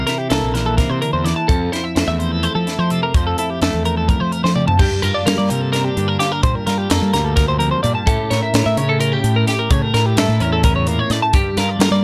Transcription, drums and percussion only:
0.07 snare, closed hi-hat
0.30 snare, closed hi-hat
0.55 snare, closed hi-hat
0.78 kick, snare, closed hi-hat
1.02 closed hi-hat
1.26 snare, closed hi-hat
1.49 kick, closed hi-hat
1.73 snare, closed hi-hat
1.96 snare, closed hi-hat
2.20 closed hi-hat
2.43 closed hi-hat
2.67 snare, closed hi-hat
2.90 closed hi-hat
3.14 kick, closed hi-hat
3.38 closed hi-hat
3.62 snare, closed hi-hat
3.85 closed hi-hat
4.09 kick, closed hi-hat
4.32 closed hi-hat
4.45 snare
4.56 mid tom
4.68 floor tom
4.79 kick, crash
5.03 closed hi-hat
5.27 snare, closed hi-hat
5.50 closed hi-hat
5.73 snare, closed hi-hat
5.97 closed hi-hat
6.20 snare, closed hi-hat
6.43 kick, closed hi-hat
6.67 snare, closed hi-hat
6.90 snare, closed hi-hat
7.14 snare, closed hi-hat
7.37 kick, snare, closed hi-hat
7.60 closed hi-hat
7.84 closed hi-hat
8.07 kick, closed hi-hat
8.31 snare, closed hi-hat
8.54 snare, closed hi-hat
8.77 closed hi-hat
9.01 closed hi-hat
9.24 closed hi-hat
9.47 snare, closed hi-hat
9.71 kick, closed hi-hat
9.94 snare, closed hi-hat
10.17 snare, closed hi-hat
10.40 closed hi-hat
10.63 kick, closed hi-hat
10.87 closed hi-hat
11.10 snare, closed hi-hat
11.33 kick, closed hi-hat
11.57 snare, closed hi-hat
11.80 snare, closed hi-hat

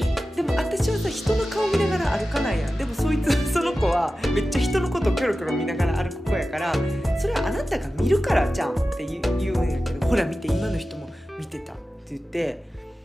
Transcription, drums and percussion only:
0.02 kick, shaker
0.17 finger snap, cross-stick, snare, closed hi-hat, shaker
0.33 shaker
0.48 kick, closed hi-hat, high timbale, shaker
0.64 shaker
0.80 kick, closed hi-hat
0.96 closed hi-hat
1.11 closed hi-hat
1.27 kick
1.42 closed hi-hat
1.58 closed hi-hat
1.73 finger snap, snare, closed hi-hat
2.05 kick, closed hi-hat
2.20 closed hi-hat
2.36 finger snap, snare, closed hi-hat
2.68 closed hi-hat
2.83 closed hi-hat
2.98 closed hi-hat
3.30 kick, closed hi-hat
3.46 closed hi-hat
3.61 closed hi-hat
3.77 kick
3.92 closed hi-hat
4.08 closed hi-hat
4.24 finger snap, snare, closed hi-hat
4.55 kick, closed hi-hat
4.70 closed hi-hat
4.86 closed hi-hat
5.02 kick
5.17 finger snap, snare, closed hi-hat
5.33 closed hi-hat
5.48 closed hi-hat
5.80 kick, closed hi-hat, shaker
5.95 closed hi-hat, shaker
6.11 closed hi-hat, shaker
6.27 kick, shaker
6.42 closed hi-hat, shaker
6.58 closed hi-hat, shaker
6.74 finger snap, snare, closed hi-hat, shaker
6.89 shaker
7.05 kick, closed hi-hat, shaker
7.20 closed hi-hat, shaker
7.36 finger snap, snare, closed hi-hat
7.52 shaker
7.67 closed hi-hat, shaker
7.83 closed hi-hat, shaker
7.99 closed hi-hat
8.14 shaker
8.30 kick, closed hi-hat, shaker
8.45 shaker
8.61 closed hi-hat, shaker
8.77 kick, shaker
8.92 cross-stick, closed hi-hat, shaker
9.08 closed hi-hat, shaker
9.23 finger snap, snare, closed hi-hat, shaker
9.39 shaker
9.55 kick, closed hi-hat, shaker
9.70 closed hi-hat, shaker
9.86 snare, closed hi-hat
10.02 kick, high timbale, shaker
10.17 snare, closed hi-hat, shaker
10.33 closed hi-hat, shaker
10.48 kick, crash, shaker

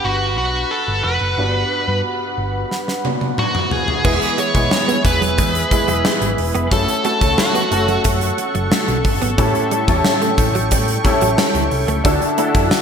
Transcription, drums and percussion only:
2.71 snare
2.88 snare
3.05 high tom
3.21 high tom
3.38 mid tom
3.55 mid tom
3.71 floor tom
3.88 floor tom
4.05 kick, crash
4.22 closed hi-hat
4.38 closed hi-hat
4.55 kick, closed hi-hat
4.71 snare
4.89 closed hi-hat
5.05 kick, closed hi-hat
5.22 closed hi-hat
5.38 kick, closed hi-hat
5.55 closed hi-hat
5.71 kick, closed hi-hat
5.88 closed hi-hat
6.05 snare
6.22 closed hi-hat
6.38 open hi-hat
6.55 closed hi-hat
6.71 kick, closed hi-hat
6.88 closed hi-hat
7.05 closed hi-hat
7.21 kick, closed hi-hat
7.38 snare
7.55 closed hi-hat
7.72 closed hi-hat
7.88 closed hi-hat
8.04 kick, closed hi-hat
8.21 closed hi-hat
8.38 closed hi-hat
8.55 closed hi-hat
8.72 snare
8.88 closed hi-hat
9.05 kick, open hi-hat
9.22 closed hi-hat
9.38 kick, closed hi-hat
9.55 closed hi-hat
9.71 closed hi-hat
9.88 kick, closed hi-hat
10.05 snare, tambourine
10.22 closed hi-hat
10.38 kick, closed hi-hat
10.55 closed hi-hat
10.71 kick, closed hi-hat
10.88 closed hi-hat
11.05 kick, closed hi-hat
11.21 closed hi-hat
11.38 snare, tambourine
11.55 closed hi-hat
11.71 open hi-hat
11.88 closed hi-hat
12.05 kick, closed hi-hat
12.22 closed hi-hat
12.38 closed hi-hat
12.55 kick, closed hi-hat
12.71 snare, tambourine

